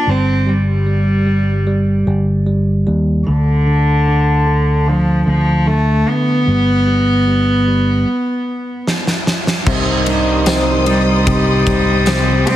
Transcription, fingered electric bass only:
0, 0, Header, 1, 2, 480
1, 0, Start_track
1, 0, Tempo, 800000
1, 41, Time_signature, 4, 2, 24, 8
1, 7531, End_track
2, 0, Start_track
2, 0, Title_t, "Fingered electric bass"
2, 0, Program_c, 0, 33
2, 45, Note_on_c, 0, 31, 80
2, 1219, Note_off_c, 0, 31, 0
2, 1242, Note_on_c, 0, 31, 76
2, 1698, Note_off_c, 0, 31, 0
2, 1722, Note_on_c, 0, 39, 63
2, 1945, Note_off_c, 0, 39, 0
2, 1968, Note_on_c, 0, 38, 81
2, 3140, Note_off_c, 0, 38, 0
2, 3161, Note_on_c, 0, 38, 71
2, 3617, Note_off_c, 0, 38, 0
2, 3884, Note_on_c, 0, 31, 85
2, 4819, Note_off_c, 0, 31, 0
2, 5801, Note_on_c, 0, 36, 104
2, 6977, Note_off_c, 0, 36, 0
2, 7002, Note_on_c, 0, 36, 96
2, 7458, Note_off_c, 0, 36, 0
2, 7531, End_track
0, 0, End_of_file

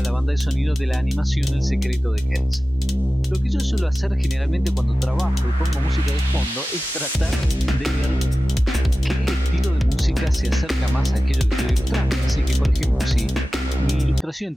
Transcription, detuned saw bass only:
0, 0, Header, 1, 2, 480
1, 0, Start_track
1, 0, Tempo, 355030
1, 64, Time_signature, 4, 2, 24, 8
1, 19205, End_track
2, 0, Start_track
2, 0, Title_t, "Detuned saw bass"
2, 0, Program_c, 0, 39
2, 0, Note_on_c, 0, 36, 83
2, 1963, Note_off_c, 0, 36, 0
2, 1982, Note_on_c, 0, 36, 82
2, 8703, Note_off_c, 0, 36, 0
2, 9664, Note_on_c, 0, 36, 105
2, 10508, Note_off_c, 0, 36, 0
2, 10623, Note_on_c, 0, 36, 98
2, 11571, Note_off_c, 0, 36, 0
2, 11822, Note_on_c, 0, 36, 105
2, 13264, Note_on_c, 0, 38, 98
2, 13284, Note_off_c, 0, 36, 0
2, 13408, Note_on_c, 0, 34, 91
2, 13428, Note_off_c, 0, 38, 0
2, 13497, Note_off_c, 0, 34, 0
2, 13504, Note_on_c, 0, 36, 104
2, 14347, Note_off_c, 0, 36, 0
2, 14464, Note_on_c, 0, 36, 99
2, 15411, Note_off_c, 0, 36, 0
2, 15662, Note_on_c, 0, 36, 106
2, 17102, Note_on_c, 0, 38, 94
2, 17122, Note_off_c, 0, 36, 0
2, 17244, Note_on_c, 0, 34, 92
2, 17264, Note_off_c, 0, 38, 0
2, 17335, Note_off_c, 0, 34, 0
2, 17343, Note_on_c, 0, 36, 98
2, 18187, Note_off_c, 0, 36, 0
2, 18302, Note_on_c, 0, 36, 97
2, 19205, Note_off_c, 0, 36, 0
2, 19205, End_track
0, 0, End_of_file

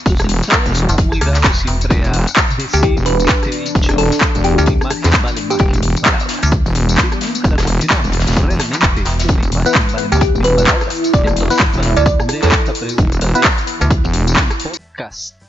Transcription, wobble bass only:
0, 0, Header, 1, 2, 480
1, 0, Start_track
1, 0, Tempo, 461538
1, 60, Time_signature, 4, 2, 24, 8
1, 15364, End_track
2, 0, Start_track
2, 0, Title_t, "Wobble bass"
2, 0, Program_c, 0, 39
2, 61, Note_on_c, 0, 28, 96
2, 421, Note_off_c, 0, 28, 0
2, 684, Note_on_c, 0, 28, 96
2, 901, Note_off_c, 0, 28, 0
2, 1981, Note_on_c, 0, 28, 97
2, 2341, Note_off_c, 0, 28, 0
2, 3084, Note_on_c, 0, 28, 101
2, 3405, Note_off_c, 0, 28, 0
2, 3901, Note_on_c, 0, 28, 93
2, 4262, Note_off_c, 0, 28, 0
2, 4524, Note_on_c, 0, 28, 100
2, 4741, Note_off_c, 0, 28, 0
2, 5244, Note_on_c, 0, 40, 98
2, 5325, Note_off_c, 0, 40, 0
2, 5821, Note_on_c, 0, 28, 96
2, 6181, Note_off_c, 0, 28, 0
2, 6924, Note_on_c, 0, 28, 99
2, 7245, Note_off_c, 0, 28, 0
2, 7741, Note_on_c, 0, 28, 97
2, 8101, Note_off_c, 0, 28, 0
2, 8364, Note_on_c, 0, 28, 99
2, 8581, Note_off_c, 0, 28, 0
2, 8604, Note_on_c, 0, 28, 96
2, 8925, Note_off_c, 0, 28, 0
2, 9661, Note_on_c, 0, 28, 94
2, 10021, Note_off_c, 0, 28, 0
2, 10764, Note_on_c, 0, 28, 101
2, 11085, Note_off_c, 0, 28, 0
2, 11580, Note_on_c, 0, 28, 93
2, 11941, Note_off_c, 0, 28, 0
2, 12204, Note_on_c, 0, 28, 96
2, 12421, Note_off_c, 0, 28, 0
2, 12924, Note_on_c, 0, 40, 103
2, 13005, Note_off_c, 0, 40, 0
2, 13501, Note_on_c, 0, 28, 98
2, 13861, Note_off_c, 0, 28, 0
2, 14605, Note_on_c, 0, 28, 98
2, 14925, Note_off_c, 0, 28, 0
2, 15364, End_track
0, 0, End_of_file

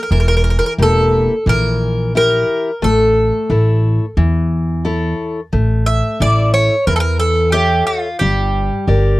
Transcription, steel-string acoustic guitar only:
0, 0, Header, 1, 2, 480
1, 0, Start_track
1, 0, Tempo, 677966
1, 77, Time_signature, 4, 2, 24, 8
1, 3437, Tempo, 670391
1, 6546, End_track
2, 0, Start_track
2, 0, Title_t, "Steel-string acoustic guitar"
2, 0, Program_c, 0, 25
2, 81, Note_on_c, 0, 52, 69
2, 547, Note_off_c, 0, 52, 0
2, 555, Note_on_c, 0, 64, 44
2, 558, Note_on_c, 0, 67, 42
2, 561, Note_on_c, 0, 58, 50
2, 942, Note_off_c, 0, 64, 0
2, 944, Note_off_c, 0, 67, 0
2, 946, Note_off_c, 0, 58, 0
2, 1042, Note_on_c, 0, 52, 60
2, 1508, Note_off_c, 0, 52, 0
2, 1522, Note_on_c, 0, 64, 48
2, 1529, Note_on_c, 0, 67, 46
2, 1535, Note_on_c, 0, 70, 47
2, 1906, Note_off_c, 0, 64, 0
2, 1911, Note_off_c, 0, 67, 0
2, 1912, Note_off_c, 0, 70, 0
2, 1998, Note_on_c, 0, 57, 68
2, 2465, Note_off_c, 0, 57, 0
2, 2477, Note_on_c, 0, 64, 47
2, 2483, Note_on_c, 0, 69, 42
2, 2488, Note_on_c, 0, 73, 41
2, 2862, Note_off_c, 0, 64, 0
2, 2865, Note_off_c, 0, 73, 0
2, 2866, Note_off_c, 0, 69, 0
2, 2953, Note_on_c, 0, 52, 66
2, 3420, Note_off_c, 0, 52, 0
2, 3432, Note_on_c, 0, 64, 49
2, 3434, Note_on_c, 0, 69, 47
2, 3440, Note_on_c, 0, 73, 45
2, 3820, Note_off_c, 0, 64, 0
2, 3822, Note_off_c, 0, 69, 0
2, 3823, Note_off_c, 0, 73, 0
2, 3918, Note_on_c, 0, 57, 63
2, 4386, Note_off_c, 0, 57, 0
2, 4404, Note_on_c, 0, 64, 42
2, 4408, Note_on_c, 0, 69, 37
2, 4411, Note_on_c, 0, 76, 50
2, 4788, Note_off_c, 0, 64, 0
2, 4788, Note_off_c, 0, 69, 0
2, 4791, Note_off_c, 0, 76, 0
2, 4887, Note_on_c, 0, 52, 58
2, 5350, Note_off_c, 0, 52, 0
2, 5355, Note_on_c, 0, 69, 49
2, 5358, Note_on_c, 0, 73, 47
2, 5361, Note_on_c, 0, 76, 45
2, 5742, Note_off_c, 0, 69, 0
2, 5742, Note_off_c, 0, 73, 0
2, 5742, Note_off_c, 0, 76, 0
2, 5844, Note_on_c, 0, 55, 61
2, 6306, Note_off_c, 0, 55, 0
2, 6317, Note_on_c, 0, 67, 45
2, 6320, Note_on_c, 0, 70, 37
2, 6321, Note_on_c, 0, 74, 46
2, 6546, Note_off_c, 0, 67, 0
2, 6546, Note_off_c, 0, 70, 0
2, 6546, Note_off_c, 0, 74, 0
2, 6546, End_track
0, 0, End_of_file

